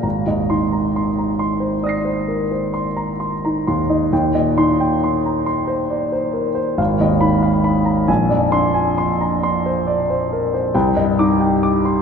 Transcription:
<<
  \new Staff \with { instrumentName = "Grand piano" } { \time 9/8 \key aes \lydian \tempo 4. = 45 << { r8 c'''8 r4 <ees''' bes''' c''''>2~ <ees''' bes''' c''''>8 | r8 c'''8 r2 r8 ces'''8 r8 | r8 c'''8 r2 r8 d'''8 r8 | } \\ { bes''16 ees''8 bes''16 c'''16 bes''16 c'''16 c''16 d''16 c''16 bes'16 c''16 c'''16 bes''16 c'''16 bes''16 c'''16 ees''16 | g''16 ees''8 g''16 c'''16 bes''16 c'''16 c''16 d''16 c''16 bes'16 c''16 f''16 ees''8 f''16 ces'''16 bes''16 | aes''16 d''8 aes''16 c'''16 bes''16 c'''16 c''16 d''16 c''16 bes'16 c''16 g''16 ees''8 g''16 d'''16 c'''16 | } >> }
  \new Staff \with { instrumentName = "Grand piano" } { \clef bass \time 9/8 \key aes \lydian aes,,16 ees,16 ees'8 r2 r8. ees'16 ees,16 ees'16 | ees,16 bes,16 ees'8 r2 aes,,16 ees,16 ees'8 r8 | bes,,16 f,16 d'8 r2 c,16 g,16 ees'8 r8 | }
>>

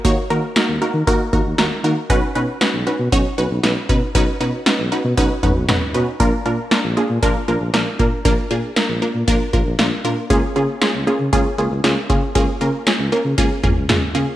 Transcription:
<<
  \new Staff \with { instrumentName = "Synth pluck" } { \time 4/4 \key bes \phrygian \tempo 4 = 117 <bes ees' ges' des''>8 <bes ees' ges' bes'>8 <bes ees' ges' bes'>8 <bes ees' ges' bes'>8 <bes ees' ges' bes'>8 <bes ees' ges' bes'>8 <bes ees' ges' bes'>8 <bes ees' ges' bes'>8 | <cis' dis' fis' b'>8 <cis' dis' fis' b'>8 <cis' dis' fis' b'>8 <cis' dis' fis' b'>8 <cis' dis' fis' cis''>8 <cis' dis' fis' b'>8 <cis' dis' fis' b'>8 <cis' dis' fis' b'>8 | <cis' dis' fis' b'>8 <cis' dis' fis' b'>8 <cis' dis' fis' b'>8 <cis' dis' fis' b'>8 <cis' dis' fis' b'>8 <cis' dis' fis' b'>8 <cis' dis' fis' b'>8 <cis' dis' fis' b'>8 | <bes d' f' bes'>8 <bes d' f' bes'>8 <bes d' f' bes'>8 <bes d' f' aes'>8 <bes d' f' bes'>8 <bes d' f' bes'>8 <bes d' f' bes'>8 <bes d' f' bes'>8 |
<bes d' f' bes'>8 <bes d' f' aes'>8 <bes d' f' bes'>8 <bes d' f' bes'>8 <bes d' f' bes'>8 <bes d' f' bes'>8 <bes d' f' bes'>8 <bes d' f' bes'>8 | <bes des' f' aes'>8 <bes des' f' aes'>8 <bes des' f' aes'>8 <bes des' f' aes'>8 <bes des' f' aes'>8 <bes des' f' aes'>8 <bes des' f' aes'>8 <bes des' f' aes'>8 | <bes des' f' aes'>8 <bes des' f' bes'>8 <bes des' f' aes'>8 <bes des' f' bes'>8 <bes des' f' aes'>8 <bes des' f' aes'>8 <bes des' f' aes'>8 <bes des' f' aes'>8 | }
  \new Staff \with { instrumentName = "Tuba" } { \clef bass \time 4/4 \key bes \phrygian ees,16 r16 ees16 r8 ees,16 r16 ees16 ees,16 r16 ees,16 ees,16 ees,16 r16 ees16 r16 | b,,16 r16 b,16 r8 b,,16 r16 b,16 b,,16 r16 b,,16 b,,16 b,,16 r16 b,16 r16 | b,,16 r16 b,16 r8 b,,16 r16 b,16 b,,16 r16 b,,16 b,,16 b,,16 r16 b,16 r16 | bes,,16 r16 bes,16 r8 bes,,16 r16 bes,16 bes,,16 r16 bes,,16 bes,,16 bes,,16 r16 bes,16 r16 |
bes,,16 r16 bes,16 r8 bes,,16 r16 bes,16 bes,,16 r16 bes,,16 bes,,16 bes,,16 r16 bes,16 r16 | des,16 r16 des16 r8 des,16 r16 des16 des,16 r16 des,16 des,16 des,16 r16 des16 r16 | des,16 r16 des16 r8 des,16 r16 des16 des,16 r16 des,16 des,16 des,16 r16 des16 r16 | }
  \new DrumStaff \with { instrumentName = "Drums" } \drummode { \time 4/4 bd4 sn4 bd8 bd8 sn4 | bd4 sn4 bd4 sn8 bd8 | bd4 sn4 bd8 <bd toml>8 <sn toml>4 | bd4 sn4 bd4 sn8 bd8 |
bd4 sn4 bd8 bd8 sn4 | bd4 sn4 bd4 sn8 bd8 | bd4 sn4 bd8 <bd toml>8 <sn toml>4 | }
>>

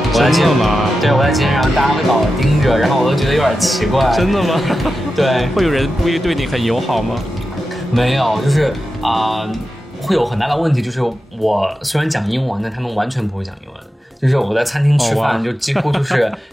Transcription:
<<
  \new Staff \with { instrumentName = "Transistor combo organ" } { \time 4/4 \key f \minor \tempo 4 = 152 <bes' ees''>8 <ees' c''>8 <ees' c''>8 <ees' c''>8 <f' bes'>8 <f' bes'>8 <f' bes'>8 <c' aes'>8 | r1 | r1 | r1 |
r1 | r1 | r1 | r1 |
r1 | }
  \new Staff \with { instrumentName = "Overdriven electric guitar" } { \clef bass \time 4/4 \key f \minor <bes, f bes>8 <aes, ees aes>8 <bes, f>8 <bes, f bes>4 <bes, f>8 <ees bes ees'>4 | <aes, ees aes>1 | <bes, f bes>1 | <f, c f>1 |
<f, c f>1 | <aes, ees aes>1 | <bes, f bes>1 | <f, c f>1 |
<f, c f>1 | }
  \new DrumStaff \with { instrumentName = "Drums" } \drummode { \time 4/4 <cymc bd>8 cymc16 sn16 <cymc sn>8 <cymc bd>8 sn8 tommh8 toml8 tomfh8 | <cymc bd>4 <hho sn>8 bd8 <hho bd>8 bd8 <hho sn>4 | <hho bd>4 <hho sn>8 bd8 <hho bd>8 bd8 <hho sn>4 | <hho bd>4 <hho sn>8 bd8 <hho bd>8 bd8 <hho sn>4 |
<hho bd>4 <hho sn>8 bd8 <hho bd>8 bd8 <hho sn>4 | <cymc bd>4 <hho sn>8 bd8 <hho bd>8 bd8 <hho sn>4 | <hho bd>4 <hho sn>8 bd8 <hho bd>8 bd8 <hho sn>4 | <hho bd>4 <hho sn>8 bd8 <hho bd>8 bd8 <hho sn>4 |
<hho bd>4 <hho sn>8 bd8 <hho bd>8 bd8 <hho sn>4 | }
>>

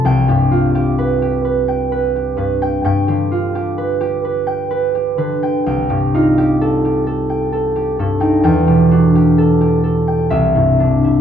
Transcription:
<<
  \new Staff \with { instrumentName = "Harp" } { \time 3/4 \key c \major \tempo 4 = 64 << { g''2. | g''2. | g''2. | g''2 e''4 | } \\ { c''16 g'16 f'16 g'16 b'16 g'16 b'16 g''16 b'16 g'16 b'16 g''16~ | g''16 g'16 f'16 g'16 b'16 g'16 b'16 g''16 b'16 g'16 b'16 g''16~ | g''16 g'16 f'16 g'16 a'16 g'16 a'16 g''16 a'16 g'16 a'16 g''16~ | g''16 g'16 fis'16 g'16 a'16 g'16 a'16 g''8 e'16 d'16 e'16 | } >> }
  \new Staff \with { instrumentName = "Harp" } { \clef bass \time 3/4 \key c \major c,16 g,2~ g,16 g,8 | g,16 d2~ d16 d8 | c,16 g,16 ees'2 g,16 ees'16 | e,16 b,16 d'4. c,16 g,16 d'8 | }
>>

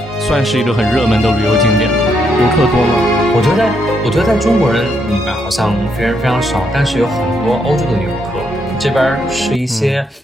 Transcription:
<<
  \new Staff \with { instrumentName = "Violin section" } { \time 6/8 \key des \major \tempo 4. = 89 c'''4. f'''4.~ | f'''4. bes''4. | des'''4. c'''4. | des'''4. f'''8 ees'''8 des'''8 |
\key bes \minor des''16 f''16 des''16 f''16 des''16 f''16 des''16 f''16 des''16 f''16 des''16 f''16 | a''16 f''16 a''16 f''16 a''16 f''16 bes''16 f''16 bes''16 f''16 bes''16 f''16 | aes''16 f''16 aes''16 f''16 aes''16 f''16 aes''16 f''16 aes''16 f''16 aes''16 f''16 | }
  \new Staff \with { instrumentName = "Violin section" } { \time 6/8 \key des \major ees''4 c''8 f''4 f''8 | d''4 d''8 ges'4. | aes'4 f'8 bes'8 aes'8 c''8 | des''2~ des''8 r8 |
\key bes \minor r4. bes'4. | f'4. f'8 des'8 f'8 | aes'4. f'4. | }
  \new Staff \with { instrumentName = "Viola section" } { \time 6/8 \key des \major << { aes'4. f'4. | f'4. ees'4. | aes'4. aes'4. | aes'2~ aes'8 r8 |
\key bes \minor bes'16 des''16 bes'16 des''16 bes'16 des''16 bes'16 des''16 bes'16 des''16 bes'16 des''16 | ees''16 c''16 ees''16 c''16 ees''16 c''16 des''16 bes'16 des''16 bes'16 des''16 bes'16 | c''16 aes'16 c''16 aes'16 c''16 aes'16 c''16 aes'16 c''16 aes'16 c''16 aes'16 | } \\ { aes4. aes4.~ | aes4. ges4. | f4. ees4. | f2~ f8 r8 |
des'16 f'16 des'16 f'16 des'16 f'16 des'16 f'16 des'16 f'16 des'16 f'16 | ees'16 f'16 ees'16 f'16 ees'16 f'16 des'16 f'16 des'16 f'16 des'16 f'16 | f'16 aes'16 f'16 aes'16 f'16 aes'16 f'16 aes'16 f'16 aes'16 f'16 aes'16 | } >> }
  \new Staff \with { instrumentName = "Cello section" } { \time 6/8 \key des \major r4. des'4. | d'4. ees'8 aes'8 ges'8 | f'4. ees'4. | f'2~ f'16 r8. |
\key bes \minor f8 aes8 bes8 ees'8 des'4 | c'4 a8 f4. | f8 ges8 aes8 des'8 c'8 aes8 | }
  \new Staff \with { instrumentName = "Double bass section" } { \clef bass \time 6/8 \key des \major aes,,4. des,4. | bes,,4. ees,4. | aes,,4. aes,,4. | des,2~ des,8 r8 |
\key bes \minor bes,,4. bes,,4. | a,,4. bes,,4. | f,,4. f,,4. | }
>>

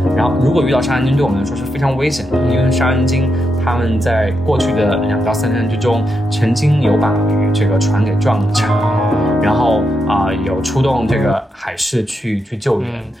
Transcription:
\new Staff \with { instrumentName = "Grand piano" } { \time 4/4 \key ees \dorian \tempo 4 = 106 << { r1 | r1 | r1 | r2. <ges'' ees'''>16 <ees'' c'''>16 bes''16 <c'' aes''>16~ |
<c'' aes''>16 r2. r8. | } \\ { <ees, ees des' ges' bes' ees''>1 | <f,, f, c' f' aes' ees''>1 | <aes,, aes, c' ees' aes' ees''>1 | <aes,, aes, c' ees' aes' bes' ees''>1 |
<ees, ees des' ees' ges' bes' ees''>2.~ <ees, ees des' ees' ges' bes' ees''>8 <des, des f' aes' des''>8 | } >> }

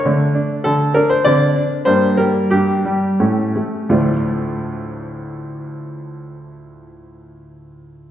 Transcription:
<<
  \new Staff \with { instrumentName = "Grand piano" } { \time 3/4 \key d \minor \tempo 4 = 85 << { r4 a'8 bes'16 c''16 d''4 | c''8 bes'8 g'2 | <d, a, f a d' f'>2.~ | <d, a, f a d' f'>2. | } \\ { <a d'>2 <c' d'>4 | <bes d'>2 <a cis'>4 | r2. | r2. | } >> }
  \new Staff \with { instrumentName = "Grand piano" } { \clef bass \time 3/4 \key d \minor d8 d'8 d8 d'8 d8 d'8 | g,8 g8 g,8 g8 a,8 a8 | r2. | r2. | }
>>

